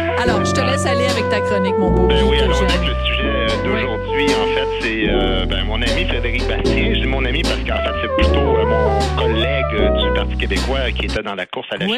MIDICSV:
0, 0, Header, 1, 5, 480
1, 0, Start_track
1, 0, Tempo, 798935
1, 1132, Time_signature, 4, 2, 24, 8
1, 3044, Tempo, 784314
1, 6778, End_track
2, 0, Start_track
2, 0, Title_t, "Flugelhorn"
2, 0, Program_c, 0, 56
2, 0, Note_on_c, 0, 64, 67
2, 56, Note_on_c, 0, 71, 68
2, 65, Note_off_c, 0, 64, 0
2, 208, Note_on_c, 0, 74, 77
2, 217, Note_off_c, 0, 71, 0
2, 519, Note_off_c, 0, 74, 0
2, 522, Note_on_c, 0, 73, 74
2, 699, Note_on_c, 0, 71, 64
2, 708, Note_off_c, 0, 73, 0
2, 1008, Note_on_c, 0, 69, 64
2, 1017, Note_off_c, 0, 71, 0
2, 1476, Note_off_c, 0, 69, 0
2, 1485, Note_on_c, 0, 71, 63
2, 1655, Note_on_c, 0, 74, 71
2, 1664, Note_off_c, 0, 71, 0
2, 1970, Note_on_c, 0, 73, 72
2, 1979, Note_off_c, 0, 74, 0
2, 2131, Note_on_c, 0, 71, 68
2, 2140, Note_off_c, 0, 73, 0
2, 2439, Note_off_c, 0, 71, 0
2, 2451, Note_on_c, 0, 69, 72
2, 2886, Note_off_c, 0, 69, 0
2, 4657, Note_on_c, 0, 76, 67
2, 4755, Note_on_c, 0, 74, 75
2, 4764, Note_off_c, 0, 76, 0
2, 4897, Note_on_c, 0, 72, 68
2, 4906, Note_off_c, 0, 74, 0
2, 5012, Note_on_c, 0, 73, 80
2, 5021, Note_off_c, 0, 72, 0
2, 5121, Note_on_c, 0, 69, 71
2, 5130, Note_off_c, 0, 73, 0
2, 5233, Note_on_c, 0, 71, 83
2, 5242, Note_off_c, 0, 69, 0
2, 5367, Note_on_c, 0, 67, 66
2, 5376, Note_off_c, 0, 71, 0
2, 5488, Note_on_c, 0, 66, 54
2, 5497, Note_off_c, 0, 67, 0
2, 5568, Note_on_c, 0, 69, 59
2, 5577, Note_off_c, 0, 66, 0
2, 5651, Note_on_c, 0, 73, 60
2, 5660, Note_off_c, 0, 69, 0
2, 5704, Note_on_c, 0, 76, 84
2, 5714, Note_off_c, 0, 73, 0
2, 5836, Note_on_c, 0, 74, 73
2, 5845, Note_off_c, 0, 76, 0
2, 5955, Note_on_c, 0, 75, 86
2, 5965, Note_off_c, 0, 74, 0
2, 6071, Note_off_c, 0, 75, 0
2, 6074, Note_on_c, 0, 71, 65
2, 6177, Note_off_c, 0, 71, 0
2, 6778, End_track
3, 0, Start_track
3, 0, Title_t, "Upright piano"
3, 0, Program_c, 1, 0
3, 0, Control_c, 1, 64, 127
3, 0, Note_on_c, 1, 59, 44
3, 0, Note_on_c, 1, 64, 42
3, 0, Note_on_c, 1, 66, 47
3, 0, Note_on_c, 1, 69, 51
3, 149, Note_on_c, 1, 54, 48
3, 160, Note_on_c, 1, 46, 42
3, 162, Note_off_c, 1, 66, 0
3, 165, Note_off_c, 1, 59, 0
3, 170, Note_off_c, 1, 64, 0
3, 172, Note_on_c, 1, 49, 47
3, 174, Control_c, 1, 64, 0
3, 175, Note_off_c, 1, 69, 0
3, 180, Note_on_c, 1, 64, 54
3, 296, Control_c, 1, 64, 127
3, 1098, Note_on_c, 1, 52, 45
3, 1119, Note_on_c, 1, 57, 44
3, 1124, Note_off_c, 1, 54, 0
3, 1129, Note_off_c, 1, 46, 0
3, 1135, Note_off_c, 1, 49, 0
3, 1139, Note_off_c, 1, 64, 0
3, 1140, Control_c, 1, 64, 0
3, 1143, Note_on_c, 1, 62, 41
3, 1163, Note_on_c, 1, 66, 51
3, 1264, Control_c, 1, 64, 127
3, 1927, Note_off_c, 1, 57, 0
3, 1936, Note_on_c, 1, 57, 35
3, 1941, Note_on_c, 1, 61, 34
3, 1952, Note_on_c, 1, 64, 41
3, 3006, Note_off_c, 1, 52, 0
3, 3015, Note_on_c, 1, 52, 50
3, 3030, Note_off_c, 1, 57, 0
3, 3039, Note_on_c, 1, 57, 45
3, 3041, Note_off_c, 1, 61, 0
3, 3047, Note_off_c, 1, 64, 0
3, 3048, Note_off_c, 1, 62, 0
3, 3048, Control_c, 1, 64, 0
3, 3058, Note_off_c, 1, 66, 0
3, 3058, Note_on_c, 1, 62, 48
3, 3081, Note_on_c, 1, 66, 55
3, 3166, Control_c, 1, 64, 127
3, 3540, Note_on_c, 1, 73, 38
3, 3700, Note_on_c, 1, 71, 39
3, 3841, Note_off_c, 1, 73, 0
3, 3864, Note_on_c, 1, 67, 44
3, 3944, Note_off_c, 1, 71, 0
3, 3991, Note_off_c, 1, 52, 0
3, 4003, Note_off_c, 1, 57, 0
3, 4009, Note_on_c, 1, 55, 44
3, 4012, Note_off_c, 1, 62, 0
3, 4014, Control_c, 1, 64, 0
3, 4018, Note_on_c, 1, 58, 41
3, 4024, Note_off_c, 1, 66, 0
3, 4028, Note_on_c, 1, 61, 39
3, 4038, Note_on_c, 1, 64, 50
3, 4106, Note_off_c, 1, 67, 0
3, 4110, Control_c, 1, 64, 127
3, 4947, Note_on_c, 1, 52, 47
3, 4966, Note_off_c, 1, 55, 0
3, 4970, Note_off_c, 1, 58, 0
3, 4972, Control_c, 1, 64, 0
3, 4973, Note_on_c, 1, 57, 44
3, 4975, Note_off_c, 1, 61, 0
3, 4980, Note_off_c, 1, 64, 0
3, 4992, Note_on_c, 1, 62, 46
3, 5018, Note_on_c, 1, 66, 46
3, 5073, Control_c, 1, 64, 127
3, 5913, Note_off_c, 1, 52, 0
3, 5917, Note_off_c, 1, 57, 0
3, 5925, Note_off_c, 1, 66, 0
3, 5926, Note_on_c, 1, 57, 45
3, 5930, Control_c, 1, 64, 0
3, 5930, Note_on_c, 1, 61, 45
3, 5931, Note_on_c, 1, 63, 42
3, 5934, Note_on_c, 1, 66, 53
3, 5936, Note_off_c, 1, 62, 0
3, 6039, Control_c, 1, 64, 127
3, 6778, Note_off_c, 1, 57, 0
3, 6778, Note_off_c, 1, 61, 0
3, 6778, Note_off_c, 1, 63, 0
3, 6778, Note_off_c, 1, 66, 0
3, 6778, End_track
4, 0, Start_track
4, 0, Title_t, "Upright bass"
4, 0, Program_c, 2, 32
4, 0, Note_on_c, 2, 41, 57
4, 140, Note_off_c, 2, 41, 0
4, 161, Note_on_c, 2, 42, 67
4, 1106, Note_off_c, 2, 42, 0
4, 1125, Note_on_c, 2, 35, 69
4, 2063, Note_off_c, 2, 35, 0
4, 2079, Note_on_c, 2, 30, 60
4, 3012, Note_off_c, 2, 30, 0
4, 3035, Note_on_c, 2, 28, 67
4, 3976, Note_off_c, 2, 28, 0
4, 4011, Note_on_c, 2, 33, 68
4, 4624, Note_off_c, 2, 33, 0
4, 4644, Note_on_c, 2, 37, 55
4, 4793, Note_off_c, 2, 37, 0
4, 4807, Note_on_c, 2, 39, 57
4, 4953, Note_off_c, 2, 39, 0
4, 4965, Note_on_c, 2, 38, 70
4, 5898, Note_off_c, 2, 38, 0
4, 5927, Note_on_c, 2, 35, 71
4, 6778, Note_off_c, 2, 35, 0
4, 6778, End_track
5, 0, Start_track
5, 0, Title_t, "Drums"
5, 165, Note_on_c, 9, 25, 32
5, 165, Note_on_c, 9, 38, 24
5, 225, Note_off_c, 9, 38, 0
5, 649, Note_on_c, 9, 38, 40
5, 649, Note_on_c, 9, 44, 43
5, 709, Note_off_c, 9, 38, 0
5, 709, Note_off_c, 9, 44, 0
5, 1131, Note_off_c, 9, 25, 0
5, 1131, Note_on_c, 9, 25, 30
5, 1610, Note_on_c, 9, 38, 36
5, 1610, Note_on_c, 9, 44, 37
5, 1670, Note_off_c, 9, 38, 0
5, 1670, Note_off_c, 9, 44, 0
5, 2089, Note_off_c, 9, 25, 0
5, 2089, Note_on_c, 9, 25, 32
5, 2089, Note_on_c, 9, 38, 25
5, 2149, Note_off_c, 9, 38, 0
5, 2566, Note_on_c, 9, 38, 41
5, 2566, Note_on_c, 9, 44, 47
5, 2626, Note_off_c, 9, 38, 0
5, 2626, Note_off_c, 9, 44, 0
5, 2885, Note_on_c, 9, 38, 23
5, 2945, Note_off_c, 9, 38, 0
5, 3045, Note_off_c, 9, 25, 0
5, 3045, Note_on_c, 9, 25, 30
5, 3529, Note_on_c, 9, 38, 34
5, 3529, Note_on_c, 9, 44, 38
5, 3590, Note_off_c, 9, 38, 0
5, 3590, Note_off_c, 9, 44, 0
5, 3848, Note_on_c, 9, 38, 25
5, 3909, Note_off_c, 9, 38, 0
5, 4008, Note_off_c, 9, 25, 0
5, 4008, Note_on_c, 9, 25, 36
5, 4008, Note_on_c, 9, 38, 25
5, 4069, Note_off_c, 9, 38, 0
5, 4493, Note_on_c, 9, 38, 41
5, 4493, Note_on_c, 9, 44, 45
5, 4555, Note_off_c, 9, 38, 0
5, 4555, Note_off_c, 9, 44, 0
5, 4973, Note_off_c, 9, 25, 0
5, 4973, Note_on_c, 9, 25, 33
5, 4973, Note_on_c, 9, 38, 26
5, 5034, Note_off_c, 9, 38, 0
5, 5451, Note_on_c, 9, 38, 38
5, 5451, Note_on_c, 9, 44, 40
5, 5512, Note_off_c, 9, 38, 0
5, 5512, Note_off_c, 9, 44, 0
5, 5928, Note_off_c, 9, 25, 0
5, 5928, Note_on_c, 9, 25, 35
5, 6404, Note_on_c, 9, 38, 43
5, 6404, Note_on_c, 9, 44, 57
5, 6465, Note_off_c, 9, 38, 0
5, 6465, Note_off_c, 9, 44, 0
5, 6723, Note_on_c, 9, 38, 25
5, 6778, Note_off_c, 9, 25, 0
5, 6778, Note_off_c, 9, 38, 0
5, 6778, End_track
0, 0, End_of_file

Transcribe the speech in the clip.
Alors, je te laisse aller avec ta chronique, mon beau Ben Guy, oui, que allons avec le sujet euh, d'aujourd'hui. En fait, c'est euh, ben, mon ami Frédéric Bastien. Je dis mon ami parce qu'en fait, c'est plutôt euh, mon collègue du Parti québécois qui était dans la course à la Oui.